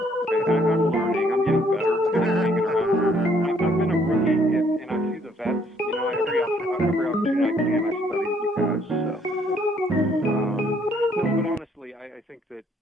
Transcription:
0.00 0.24 B4 medium
0.28 0.89 A4 loud
0.47 0.90 E3 medium
0.47 0.90 A3 medium
0.47 0.90 D4 medium
0.47 0.90 G4 medium
0.93 1.12 G3 medium
0.93 1.12 A#3 medium
0.93 1.12 F4 medium
0.93 1.12 A4 medium
1.14 1.76 G4 loud
1.46 1.57 C3 medium
1.46 1.58 E3 medium
1.46 1.58 A#3 medium
1.46 1.58 D4 medium
1.80 2.14 A4 loud
2.13 2.57 F3 medium
2.13 2.57 A3 medium
2.13 2.57 D4 medium
2.13 2.57 G4 medium
2.13 2.24 A#4 medium
2.26 2.81 A4 medium
2.81 3.11 G4 loud
2.93 3.11 F#3 medium
2.93 3.11 A#3 medium
2.93 3.11 D#4 medium
2.93 3.12 G#4 medium
3.13 3.42 F3 medium
3.13 3.42 A3 medium
3.13 3.43 D4 medium
3.13 3.43 G4 medium
3.25 3.56 F4 medium
3.59 4.09 F#2 medium
3.59 4.09 E3 medium
3.59 4.09 A3 medium
3.59 4.09 C#4 medium
3.59 3.89 F#4 medium
3.93 4.26 E4 medium
4.13 4.56 B2 medium
4.13 4.56 F#3 medium
4.13 4.56 A3 medium
4.13 4.56 D#4 medium
4.27 4.76 D#4 medium
4.90 5.09 G#3 medium
4.90 5.10 B3 soft
4.90 5.10 F#4 medium
4.90 5.10 A#4 medium
5.45 5.56 G#3 medium
5.45 5.57 B3 medium
5.45 5.57 F#4 medium
5.45 5.57 A#4 medium
5.80 5.91 G#4 medium
5.93 6.12 B4 medium
6.13 6.24 A4 medium
6.27 6.46 A#4 medium
6.47 6.58 G#4 medium
6.60 6.79 F#4 medium
6.79 6.90 F#2 medium
6.79 6.90 E3 medium
6.79 6.90 A#3 medium
6.79 6.90 C#4 medium
6.79 6.91 F4 medium
6.93 7.12 E4 medium
7.14 7.24 G#3 soft
7.26 7.45 C#4 medium
7.45 7.57 E4 loud
7.57 7.76 B2 medium
7.57 7.76 F#3 soft
7.57 7.76 A#3 medium
7.57 7.76 D#4 medium
7.57 7.78 D#4 medium
7.79 7.90 E4 medium
7.92 8.11 F#4 medium
8.13 8.24 G4 medium
8.25 8.75 G#4 medium
8.57 8.76 B2 medium
8.57 8.76 F#3 medium
8.57 8.76 A#3 medium
8.57 8.76 D#4 medium
8.90 9.08 D#3 medium
8.90 9.09 A#3 medium
8.90 9.09 C#4 medium
8.90 9.09 F#4 medium
9.25 9.55 F#4 medium
9.57 9.77 G#4 loud
9.78 9.89 F#4 medium
9.90 10.08 G#2 medium
9.90 10.08 F#3 medium
9.90 10.09 C4 medium
9.90 10.09 D#4 medium
9.90 10.22 D#4 medium
10.22 10.72 C#3 medium
10.22 10.72 G#3 medium
10.22 10.73 B3 medium
10.22 10.73 E4 medium
10.22 10.44 G#4 medium
10.59 10.88 G#4 medium
10.91 11.11 A#4 medium
11.12 11.23 G#4 medium
11.22 11.41 C#3 medium
11.22 11.41 G#3 medium
11.22 11.42 B3 medium
11.22 11.42 E4 medium
11.22 11.55 E4 medium

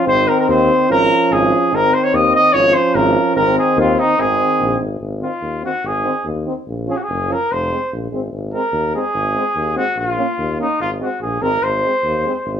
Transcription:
0.06 0.29 G#1 medium
0.06 0.90 D#3 medium
0.06 0.91 C4 medium
0.06 0.29 C5 loud
0.28 0.39 A#4 medium
0.40 0.48 A#4 medium
0.48 0.71 D#2 loud
0.48 0.87 C5 medium
0.89 1.12 G#1 medium
0.89 1.73 F3 medium
0.89 1.73 C#4 medium
0.89 1.34 A#4 loud
1.30 1.53 G#1 loud
1.30 1.76 G#4 medium
1.71 1.94 G#1 medium
1.71 2.56 D#3 medium
1.71 2.55 C4 medium
1.71 1.95 A#4 loud
1.93 2.05 C5 medium
2.04 2.16 C#5 medium
2.13 2.35 D#2 loud
2.13 2.34 D#5 medium
2.35 2.55 D#5 loud
2.53 2.76 G#1 medium
2.53 3.37 F3 medium
2.53 3.38 C#4 medium
2.53 2.75 C#5 loud
2.74 2.96 C5 loud
2.94 3.17 G#1 loud
2.94 3.35 A#4 medium
3.35 3.58 G#1 medium
3.35 4.17 D#3 medium
3.35 4.18 C4 medium
3.35 3.55 A#4 loud
3.58 3.77 G#4 medium
3.77 3.99 D#2 loud
3.77 4.01 F4 medium
3.99 4.22 D#4 loud
4.18 4.41 G#1 medium
4.18 4.83 D#3 medium
4.18 4.83 C4 medium
4.18 4.81 G#4 loud
4.60 4.78 A#1 medium
4.80 4.99 G#1 medium
5.00 5.23 G#1 medium
5.21 5.30 D#3 soft
5.21 5.29 C4 medium
5.21 5.61 F4 medium
5.42 5.64 D#2 medium
5.63 5.72 D#3 medium
5.63 5.71 C4 medium
5.63 5.88 F#4 medium
5.83 6.06 G#1 medium
5.87 6.27 G#4 medium
6.04 6.12 D#3 medium
6.04 6.13 C4 medium
6.24 6.47 D#2 medium
6.46 6.54 D#3 medium
6.46 6.54 C4 medium
6.67 6.89 A#1 medium
6.86 6.95 F3 medium
6.86 6.96 C#4 medium
6.86 6.98 G#4 medium
6.97 7.04 F#4 medium
7.03 7.34 G#4 medium
7.08 7.31 F#1 medium
7.28 7.36 F3 medium
7.28 7.37 C#4 medium
7.32 7.53 A#4 medium
7.50 7.73 F1 medium
7.50 7.92 C5 medium
7.71 7.79 G#3 medium
7.71 7.80 C4 medium
7.92 8.10 A#1 medium
8.11 8.30 G#1 medium
8.11 8.20 G#3 soft
8.11 8.22 C4 medium
8.32 8.55 G#1 medium
8.53 8.61 G#3 medium
8.53 8.62 C4 medium
8.53 8.92 A#4 medium
8.72 8.95 D#2 medium
8.94 9.03 G#3 medium
8.94 9.03 C4 medium
8.94 9.73 G#4 medium
9.14 9.37 G#1 medium
9.35 9.44 G#3 medium
9.35 9.44 C4 medium
9.55 9.78 D#2 medium
9.75 9.85 G#3 medium
9.75 9.84 C4 medium
9.75 10.00 F#4 medium
9.95 10.19 A#1 medium
9.95 10.60 F4 medium
10.17 10.26 A#3 medium
10.17 10.26 C#4 medium
10.38 10.61 D#2 medium
10.59 10.67 A#3 medium
10.59 10.68 C#4 medium
10.59 10.80 D#4 medium
10.80 11.03 G#1 medium
10.80 10.90 F4 medium
11.00 11.09 G#3 medium
11.00 11.09 C4 medium
11.00 11.21 F#4 medium
11.21 11.40 A#1 medium
11.21 11.43 G#4 medium
11.41 11.61 G#1 medium
11.41 11.50 G#3 medium
11.41 11.50 C4 medium
11.41 11.65 A#4 medium
11.62 11.85 G#1 medium
11.62 12.60 C5 medium
11.83 11.92 G#3 medium
11.83 11.94 C4 medium
12.03 12.26 D#2 medium
12.25 12.33 G#3 medium
12.25 12.34 C4 medium
12.45 12.60 G#1 medium

